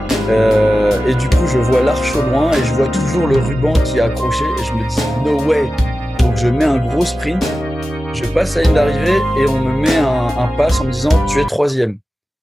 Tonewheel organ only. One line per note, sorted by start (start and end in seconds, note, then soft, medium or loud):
0.00 3.71 F3 medium
0.00 1.29 G#3 medium
0.00 1.29 B3 medium
0.00 3.71 F4 medium
1.31 3.73 A#3 medium
1.31 3.72 D#4 medium
3.75 6.17 C4 medium
3.75 6.17 D#4 medium
3.75 6.17 A#4 medium
3.75 6.17 D5 soft
6.19 7.41 F3 medium
6.19 7.41 G3 medium
6.19 7.41 G#3 medium
6.19 7.41 B3 medium
7.41 8.63 D#3 medium
7.41 11.06 A#3 medium
7.41 8.63 C#4 medium
7.41 8.63 G4 medium
8.64 11.48 F3 medium
8.64 11.08 C4 medium
8.64 11.08 G#4 medium
11.10 11.48 B3 medium
11.10 11.48 D4 soft
11.10 11.48 G4 medium